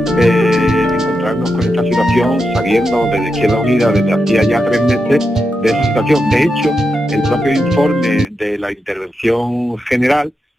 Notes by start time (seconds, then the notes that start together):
Already playing: A#3 D#4
0.06 F3 F4 G4 A4, shekere
0.21 F3 C5, shekere
0.28 A4
0.38 F4 G4
0.45 A4
0.53 C4 F4, shekere
0.68 F4, shekere
0.84 F4 D5 D#5
0.99 F4, shekere
1.15 F3 C5
1.31 F3 G4
1.46 F4, shekere
1.61 G4 A4, shekere
1.77 D5
1.92 A#3 A#4 A#5, shekere
2.08 A#3, shekere
2.24 A#4 C5 D#5
2.39 F4 A#4 F5, shekere
2.55 A#4, shekere
2.70 A#4 G5 A5
2.86 A#4 F5, shekere
3.02 D3 A#4
3.17 D3 D4 A5
3.33 D4 A4 F5 G5, shekere
3.49 D4 F4, shekere
3.64 G4 D#5
3.80 G3 D#4 G4 D5, shekere
3.95 G3, shekere
4.11 G4 A4 D5
4.27 D4 G4 D5, shekere
4.42 G4, shekere
4.58 G4 F5
4.73 G4, shekere
4.89 A#3 G5, shekere
5.05 A#3 A#4
5.20 A#4 F5, shekere
5.36 A#4 D5 G5, shekere
5.53 D#6
5.67 D3 D4 C5 F5, shekere
5.83 D3, shekere
5.99 D4 A5
6.15 A3 D4, shekere
6.31 D4, shekere
6.46 D4 C5 A5
6.62 D4 G5, shekere
6.77 D3 A#4, shekere
6.93 D3 D4 F5
7.08 D4 A4 G5, shekere
7.24 D4 F4 A#4, shekere
7.40 G4 F5
7.55 F3 D#4 F4 C5, shekere
7.71 F3, shekere
7.87 F4
8.03 C4 F4, shekere
8.19 F4, shekere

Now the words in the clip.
eh, encontrarnos con esta situación sabiendo desde Izquierda Unida desde hacía ya tres meses de esa situación. De hecho, el propio informe de la intervención general,